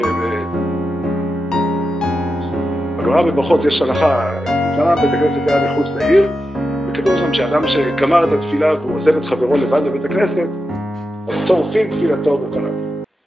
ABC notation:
X:1
M:4/4
L:1/8
Q:1/4=58
K:Db
V:1 name="Grand piano"
d'3 b a2 z2 | d f g f e2 d c | A6- A z |]
V:2 name="Grand piano" clef=bass
F,, [F,A,D] [F,A,D] [F,A,D] F,, [F,A,D] [F,A,D] [F,A,D] | G,, [D,B,D] [D,B,D] [D,B,D] D,, [D,B,D] [D,B,D] [D,B,D] | A,, [F,A,D] [F,A,D] [F,A,D] A,, [E,A,C] [E,A,C] [E,A,C] |]